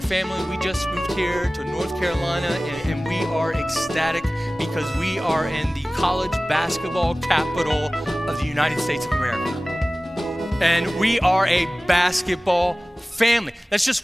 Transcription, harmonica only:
X:1
M:4/4
L:1/16
Q:"Swing" 1/4=172
K:Emix
V:1 name="Harmonica"
z16 | z6 B2 c2 G2 B2 A2 | z16 | z6 e4 B2 A2 E2- |
E z12 z3 | z16 | z16 | z4 G2 B2 B6- B z |
z16 | z4 F2 E4 z6 |]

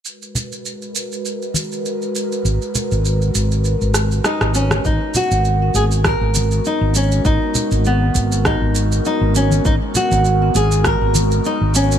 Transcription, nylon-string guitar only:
X:1
M:4/4
L:1/8
Q:"Swing 16ths" 1/4=100
K:G#m
V:1 name="Nylon-string guitar"
z8 | z6 D C | D F2 G A2 D C | D2 B,2 D2 D C |
D F2 G A2 D C |]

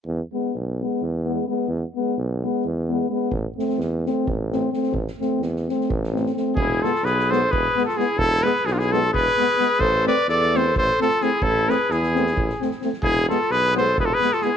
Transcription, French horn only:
X:1
M:7/8
L:1/8
Q:1/4=130
K:none
V:1 name="French horn"
z B, z B, z B, B, | z B, z B, z B, B, | z C z C z C C | z C z C z C C |
z B, z B, z B, B, | z B, z B, z B, B, | z C z C z C C | z C z C z C C |
z B, z B, z B, B, |]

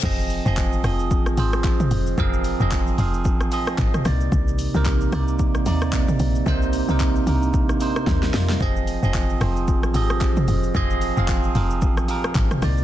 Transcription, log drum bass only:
X:1
M:4/4
L:1/16
Q:"Swing 16ths" 1/4=112
K:Fdor
V:1 name="Log drum bass" clef=bass
F,,,3 F,,,3 F,,,4 A,,,4 F,,,2 | F,,,3 F,,,3 F,,,4 z2 A,,,2 C,,2 | C,,3 C,,3 C,,4 E,,4 B,,,2 | C,,3 C,,3 C,,4 z2 E,,2 F,,2 |
F,,,3 F,,,3 F,,,4 A,,,4 F,,,2 | F,,,3 F,,,3 F,,,4 z2 A,,,2 C,,2 |]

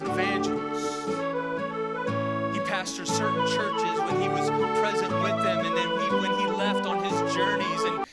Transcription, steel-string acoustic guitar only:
X:1
M:2/4
L:1/8
Q:"Swing" 1/4=119
K:Amix
V:1 name="Steel-string acoustic guitar"
[D,,A,,D,A,DF]2 [D,A,DF] [D,A,DF] | [A,,E,A,CE]2 [E,A,CE]2 | [A,,E,A,CE]2 [E,A,CE] [A,CE] | [A,,E,A,CE]2 [E,A,CE]2 |
[D,,A,,D,A,DF]2 [D,A,DF]2 | [A,,E,A,CE]2 [E,A,CE]2 | [G,B,DG]2 [G,B,DG]2 | [A,,E,A,CE]2 [E,A,CE] [A,CE] |]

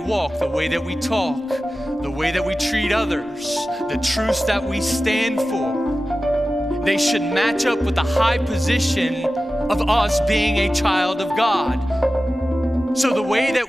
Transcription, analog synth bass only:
X:1
M:4/4
L:1/8
Q:1/4=124
K:Dm
V:1 name="Analog synth bass" clef=bass
D,,3 E,,2 z2 D,,, | B,,,3 C,,2 z3 | C,,3 D,,2 z3 | G,,,3 A,,, z4 |
D,,3 E,,2 z2 D,,, | B,,,3 C,,2 z3 | C,,3 D,,2 z3 |]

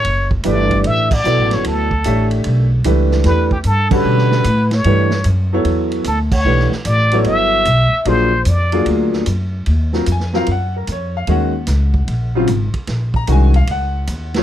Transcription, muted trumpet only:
X:1
M:4/4
L:1/8
Q:"Swing" 1/4=150
K:Edor
V:1 name="Muted trumpet"
c z d2 e d2 c | A3 z4 z | B G A B4 c- | c2 z4 A c- |
c z d2 e4 | =c2 d2 z4 | [K:Ebdor] z8 | z8 |
z8 |]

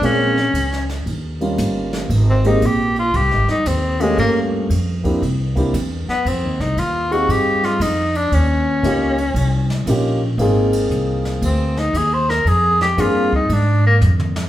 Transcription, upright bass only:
X:1
M:4/4
L:1/8
Q:"Swing" 1/4=116
K:Eb
V:1 name="Upright bass" clef=bass
B,,,2 _D,,2 E,,2 G,,,2 | A,,,2 B,,,2 (3C,, A,,, G,,, E,,2 | G,,2 F,,2 C,,2 =E,, z | (3F,, E,, C,, E,,2 G,,2 F,,2 |
E,,2 _D,,2 C,,2 B,,,2 | A,,,2 C,,2 D,,2 E,,2 | F,,2 G,,2 A,,2 F,,2 |]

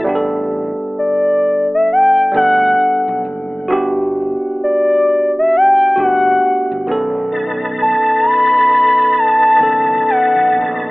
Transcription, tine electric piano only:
X:1
M:4/4
L:1/8
Q:"Swing 16ths" 1/4=66
K:Glyd
V:1 name="Tine electric piano"
[G,B,DGA]3 z2 [G,B,DA]2 z | [B,DFG]3 z2 [A,B,DFG]2 [^D,B,CA]- | [^D,B,CA]2 z3 [D,B,CA]2 z |]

